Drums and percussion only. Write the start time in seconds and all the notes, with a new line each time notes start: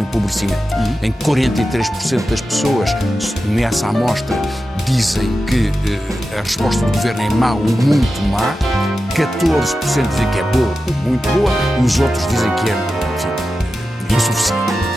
0.13 ride
0.36 snare
0.48 hi-hat pedal, ride
0.71 ride
0.85 ride
1.20 snare, hi-hat pedal, ride
1.43 kick, ride
1.57 ride
1.93 hi-hat pedal
2.05 mid tom
2.17 snare
2.28 kick, crash
2.65 snare, hi-hat pedal, ride
2.87 kick, ride
3.01 ride
3.23 snare
3.36 snare, hi-hat pedal, ride
3.58 kick, ride
3.72 ride
4.08 hi-hat pedal, ride
4.29 snare
4.43 ride
4.79 hi-hat pedal, ride
5.02 ride
5.15 ride
5.51 hi-hat pedal, ride
5.74 ride
5.87 ride
6.09 snare
6.22 hi-hat pedal, ride
6.45 ride
6.58 ride
6.93 hi-hat pedal, ride
7.17 ride
7.30 ride
7.66 snare, hi-hat pedal
7.79 snare
7.91 snare
8.02 kick, crash
8.25 kick
8.38 snare, hi-hat pedal, ride
8.61 kick, crash
8.97 ride
9.11 hi-hat pedal, ride
9.32 ride
9.46 ride
9.82 hi-hat pedal, ride
10.04 ride
10.17 ride
10.53 hi-hat pedal, ride
10.76 ride
10.88 ride
11.24 hi-hat pedal, ride
11.46 kick, crash
11.95 hi-hat pedal, ride
12.30 ride
12.66 hi-hat pedal, ride
12.89 ride
13.01 ride
13.37 hi-hat pedal, ride
13.60 kick, ride
13.74 ride
14.09 hi-hat pedal, ride
14.32 ride
14.45 ride
14.68 snare, ride
14.82 hi-hat pedal